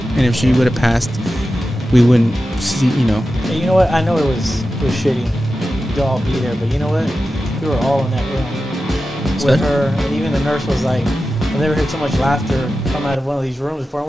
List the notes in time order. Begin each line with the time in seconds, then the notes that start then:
0.01 D2 A2, ride
0.10 D2 A2, kick
0.18 D2 A2, kick, ride
0.31 muted distorted electric guitar stroke
0.37 D2 A2, ride
0.46 D2 A2, kick
0.54 D2 A2, snare, ride
0.66 D2 A2
0.74 D2 A2, ride
0.91 kick, ride
1.02 D2 A2
1.08 ride
1.19 D2 A2
1.26 F2, snare, ride
1.30 C3
1.36 C3 G3, kick
1.45 D2 A2, ride
1.53 D2 A2, kick
1.61 D2 A2, kick, ride
1.72 muted distorted electric guitar stroke
1.80 D2 A2, ride
1.90 D2 A2, kick
1.99 D2 A2, snare, ride
2.07 D2 A2
2.16 D2 A2, ride
2.32 C3 G3 C4, kick, ride
2.51 G#2 D#3, kick, ride
2.60 G2 D3
2.70 C3 G3 C4, snare
2.88 F2 C3, snare
2.95 D2 A2
3.06 D2 A2, kick, ride
3.16 muted distorted electric guitar stroke
3.26 D2 A2, ride
3.34 D2 A2, kick
3.44 D2 A2, snare, ride
3.52 D2 A2
3.62 D2 A2, ride
3.80 kick, ride
3.88 D2 A2
3.99 ride
4.08 D2 A2
4.16 F2 C3, snare, ride
4.24 C3 G3, kick
4.35 D2 A2, ride
4.43 D2 A2, kick
4.52 D2 A2, kick, ride
4.62 muted distorted electric guitar stroke
4.71 D2 A2, ride
4.80 D2 A2, kick
4.89 D2 A2, snare, ride
4.97 D2 A2
5.07 D2 A2, ride
5.26 kick, ride
5.34 D2 A2
5.44 ride
5.51 D2 A2
5.59 F2 C3, snare, ride
5.70 C3 G3, kick
5.80 D2 A2, ride
5.87 D2 A2, kick
5.98 D2 A2, kick, ride
6.07 muted distorted electric guitar stroke
6.16 D2 A2, ride
6.25 D2 A2, kick
6.33 D2 A2, snare, ride
6.44 D2 A2
6.52 D2 A2, ride
6.71 kick, ride
6.80 D2 A2
6.88 ride
7.00 D2 A2
7.07 F2 C3, snare, ride
7.16 C3 G3, kick
7.26 D2 A2, ride
7.35 D2 A2, kick
7.43 D2 A2, kick, ride
7.54 muted distorted electric guitar stroke
7.63 D2 A2, ride
7.71 D2 A2, kick
7.79 D2 A2, snare, ride
7.89 D2 A2
7.98 D2 A2, ride
8.17 C3 G3 C4, kick, ride
8.36 G#2 D#3, kick, ride
8.43 G2 D3
8.52 C3 G3 C4, snare
8.71 F2 C3, snare
8.80 D2 A2
8.89 D2 A2 D3, kick, snare, crash
9.19 D2 A2
9.26 G2 D3, kick, snare, open hi-hat
9.37 D2 A2
9.55 D2 A2
9.62 A2 E3, kick, snare, open hi-hat
9.72 muted distorted electric guitar stroke
9.82 D2 A2
9.97 D3 A3, kick, snare, open hi-hat
10.08 D2 A2
10.16 D2 A2
10.25 D2 A2
10.33 D2 A2 D3, kick, snare, open hi-hat
10.61 D2 A2
10.70 G2 D3, kick, snare, open hi-hat
10.79 D2 A2
10.98 D2 A2
11.06 A2 E3, kick, snare, open hi-hat
11.15 muted distorted electric guitar stroke
11.22 D2 A2
11.41 D3 A3, kick, snare, open hi-hat
11.50 D2 A2
11.58 D2 A2
11.69 D2 A2
11.77 D2 A2 D3, kick, snare, open hi-hat
12.07 D2 A2
12.13 G2 D3, kick, snare, open hi-hat
12.24 D2 A2
12.42 D2 A2
12.49 A2 E3, kick, snare, open hi-hat
12.61 muted distorted electric guitar stroke
12.69 D2 A2
12.86 C3 G3, kick, snare, open hi-hat
12.90 C4
13.05 D2 A2 D3